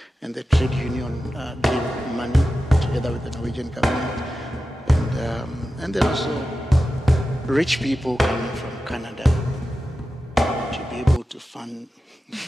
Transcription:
0.53 cajon bass
0.89 cajon slap
1.25 cajon slap
1.64 cajon slap
1.99 cajon slap
2.35 cajon bass
2.71 cajon bass
3.09 cajon slap
3.44 cajon slap
3.83 cajon slap
4.17 cajon slap
4.53 cajon slap
4.90 cajon bass
5.26 cajon slap
5.63 cajon slap
6.02 cajon slap
6.36 cajon slap
6.72 cajon bass
7.08 cajon bass
7.45 cajon slap
7.81 cajon slap
8.20 cajon slap
8.54 cajon slap
8.90 cajon slap
9.26 cajon bass
9.62 cajon slap
9.99 cajon slap
10.37 cajon slap
10.72 cajon slap
11.07 cajon bass

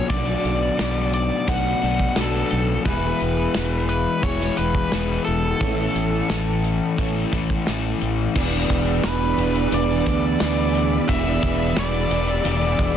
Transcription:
Already playing: B3 D4
0.09 B1 B2 F#3 A3 B3 D4 F#4 D5, kick, closed hi-hat
0.45 B1, closed hi-hat
0.78 B1 B2 F#3 B3 D4, snare, closed hi-hat
1.13 D5, closed hi-hat
1.48 B1 B2 F#3 A3 B3 D4 F#4 F#5, kick, closed hi-hat
1.82 B1 F#3 B3 D4, closed hi-hat
1.99 kick
2.16 B1 B2 F#3 B3 D4 A4, snare, closed hi-hat
2.51 B1, closed hi-hat
2.85 E1 E3 G#3 B3 E4 G#4 B4, kick, closed hi-hat
3.20 E1, closed hi-hat
3.54 E1 E3 G#3 B3 E4, snare, closed hi-hat
3.89 B4, closed hi-hat
4.22 E1 E3 G#3 B3 E4 C#5, kick, closed hi-hat
4.26 G#4
4.41 snare
4.57 E1 G#3 B3 E4 B4, closed hi-hat
4.75 kick
4.92 E1 E3 G#3 B3 E4, snare, closed hi-hat
5.25 E1 A4, closed hi-hat
5.60 A1 A2 E3 A3 B3 C#4 E4 A4 C#5, kick, closed hi-hat
5.95 A1, closed hi-hat
6.28 A1 E3 A3 C#4 E4, snare, closed hi-hat
6.64 closed hi-hat
6.97 A1 A2 E3 A3 B3 C#4 E4 A4 C#5, kick, closed hi-hat
7.32 A1 A3 C#4 E4, kick, closed hi-hat
7.50 kick
7.67 A1 E3 A3 C#4 E4, snare, closed hi-hat
8.01 A1, closed hi-hat
8.35 E1 E3 B3 D4 G#4 B4 D5 B5 E6, kick, crash
8.70 E1, kick, closed hi-hat
8.87 closed hi-hat
9.04 E1 B3 D4 G#4 B4, snare, closed hi-hat
9.37 E1 D4 G#4 B4, closed hi-hat
9.55 closed hi-hat
9.71 E1 E3 B3 D4 G#4 B4 D5, closed hi-hat
10.06 D2, kick, snare, closed hi-hat
10.39 D2 B3 D4 G#4 B4, snare, closed hi-hat
10.75 closed hi-hat
11.08 E1 E3 B3 D4 G#4 B4 E5, kick, closed hi-hat
11.43 E1, kick, closed hi-hat
11.76 E1 B3 D4 G#4 B4 D5, snare, closed hi-hat
11.94 closed hi-hat
12.10 E1 D4 G#4 B4, closed hi-hat
12.28 closed hi-hat
12.44 E1 E3 B3 D4 G#4 B4, closed hi-hat
12.79 E1, kick, closed hi-hat

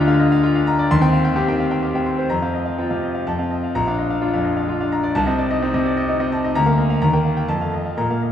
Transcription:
Already playing: D2 D4 F4 D#5 F5 A#5
0.08 D3 F5
0.19 D#5
0.32 F5
0.43 F4
0.55 D4 F5
0.67 A#5
0.79 D5
0.91 D#2 C6
1.01 C4 G5
1.13 F5
1.25 G5
1.36 C4 G4
1.48 D#3 G5
1.60 F5
1.71 G5
1.83 G4
1.95 C4 G5
2.06 C6
2.19 C5
2.30 F2 A#5
2.42 C4 F5
2.54 D#5
2.66 F5
2.78 C4 F4
2.90 C3 F5
3.03 D#5
3.15 F5
3.27 F2 A5
3.39 C4 F5
3.51 D#5
3.64 F5
3.75 A#1 A#5
3.87 D4 F5
3.98 D#5
4.10 F5
4.22 D4 F4
4.34 F2 F5
4.44 D#5
4.57 F5
4.68 F4
4.81 D4 F5
4.92 A#5
5.03 D5
5.15 C2 A5
5.27 C4 D#5
5.39 D5
5.50 D#4 D#5
5.62 C4 D#4
5.74 C3 D#5
5.86 D5
5.97 D#5
6.08 D#4
6.20 C4 D#5
6.32 A5
6.44 D#4 D#5
6.55 D2 A#5
6.66 A#3 F5
6.78 D#5
6.90 F5
7.02 D#2 A#5
7.13 A#3 G5
7.25 F5
7.37 G5
7.48 F2 A5
7.61 A3 F5
7.74 D#5
7.86 F5
7.97 A#2 A#5
8.10 A#3 F5
8.22 D#5

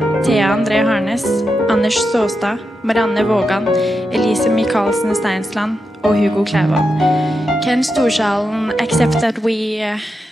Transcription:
Already playing: G#1 G#2 D#3 C4 G#4 C5 G#5
0.00 A#4 A#5
0.14 C5
0.26 C#3 G#4
0.50 D#5
0.74 C#4 C#5
1.24 G#3 F4 B4
1.47 C#5
1.59 A#4
1.71 B4
1.96 A#4
2.21 G#4
2.95 A#4
3.18 B2 G#4
3.42 D#5
3.66 F#3 C#5
4.15 B3 D#4 F#4 B4
4.39 C#5
4.63 B4
4.86 A#4
5.10 G#4
6.04 G#2 D#5
6.52 D#3
6.76 G#5
7.00 C#4 D#4 F#4 F#5
7.48 F5
7.88 F5
7.96 D#5
8.68 B4
8.91 D#2 A#4
9.15 F5

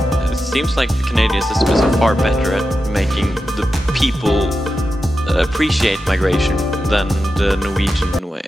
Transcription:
Already playing: B3 C4 D5 E5
0.00 mid tom, shaker
0.12 C2, kick, high agogo, shaker
0.27 shaker
0.38 open hi-hat, shaker
0.52 cross-stick, high agogo, shaker
0.64 kick, shaker
0.77 shaker
0.89 C2, open hi-hat, shaker
1.04 high agogo, shaker
1.15 B1 A5 C6, kick, shaker
1.30 G5 B5, cross-stick, shaker
1.41 A5, cross-stick, open hi-hat, high agogo, shaker
1.55 C2 E5 G5, shaker
1.67 C2 C3 A#3 C#5 D#5, kick, clap, shaker
1.75 E5
1.81 high agogo, shaker
1.93 D2, cross-stick, open hi-hat, shaker
2.07 mid tom, shaker
2.18 C2 C3 C4 G4 A4 B4 E5, kick, high agogo, shaker
2.34 shaker
2.45 open hi-hat, shaker
2.59 cross-stick, high agogo, shaker
2.71 kick, shaker
2.84 shaker
2.96 C2, open hi-hat, shaker
3.10 high agogo, shaker
3.22 A1, kick, shaker
3.37 cross-stick, shaker
3.48 cross-stick, open hi-hat, high agogo, shaker
3.62 A1, cross-stick, shaker
3.74 C2, kick, clap, shaker
3.88 cross-stick, mid tom, high agogo, shaker
4.00 A1, open hi-hat, shaker
4.14 mid tom, shaker
4.25 D2 D3 C4 F4 G4 E5, kick, high agogo, shaker
4.40 shaker
4.51 open hi-hat, shaker
4.66 cross-stick, high agogo, shaker
4.78 kick, shaker
4.91 shaker
5.03 D2, open hi-hat, shaker
5.17 high agogo, shaker
5.29 C2, kick, shaker
5.43 cross-stick, shaker
5.55 cross-stick, open hi-hat, high agogo, shaker
5.69 D2, shaker
5.81 A1, kick, clap, shaker
5.95 high agogo, shaker
6.07 C2, cross-stick, open hi-hat, shaker
6.21 mid tom, shaker
6.32 D2 D3 C4 F4 G4 D5, kick, high agogo, shaker
6.47 shaker
6.58 open hi-hat, shaker
6.73 cross-stick, high agogo, shaker
6.84 kick, shaker
6.98 shaker
7.10 D2, open hi-hat, shaker
7.24 high agogo, shaker
7.36 C2, kick, shaker
7.50 cross-stick, shaker
7.62 cross-stick, open hi-hat, high agogo, shaker
7.76 C2, cross-stick, shaker
7.88 D2, kick, clap, shaker
8.02 cross-stick, high agogo, shaker
8.13 C2 B3 C4 E4, open hi-hat, shaker

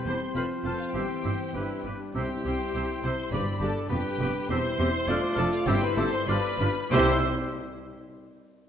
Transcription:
Already playing: G3 C4 C5
0.06 E1 E2 C4 E4 G4 C5 C6 G6
0.34 F1 F2 F3 C4 F4 B4 C5 B5 F6
0.64 F1 F2 C4 F4 A4 C5 A5 F6
0.80 F4 F5
0.94 G1 G2 E3 C4 E4 G4 C5 G5 E6
1.24 G1 G2 C4 E4 G4 C5 E6
1.54 G1 G2 G3 D4 E4 G4 B4 D6
1.84 G1 G2 D4 G4 B4 D6
2.15 C2 C3 C4 E4 G4 C5 G5 E6
2.45 C2 C3 C4 E4 G4 C5 E6
2.74 C2 C3 C4 E4 G4 C5 E6
3.03 C2 C3 C4 E4 G4 C5 C6 E6
3.32 G1 G2 D4 G4 B4 D5 B5 D6
3.60 G1 G2 D4 G4 A4 D5 A5 D6
3.89 F1 F2 G3 B3 G4 B4 G5 D6
4.19 F1 F2 B3 G4 B4 D6
4.49 E1 E2 C4 E4 G4 C5 C6 E6
4.79 E1 E2 C4 G4 C5 E6
5.07 F1 F2 A3 D4 F4 A4 D5 F6
5.36 F1 F2 D4 F4 A4 D5 A5 F6
5.52 F4 F5
5.66 G1 G2 G3 C4 E4 G4 C5 G5 E6
5.81 B4 B5
5.96 G1 G2 C4 E4 G4 A4 C5 A5 E6
6.13 C5 C6
6.28 G1 G2 D4 F4 G4 B4 D5 B5 F6
6.60 G1 G2 D4 F4 G4 D5 F6
6.92 C2 C3 G3 E4 G4 C5 E5 C6 E6

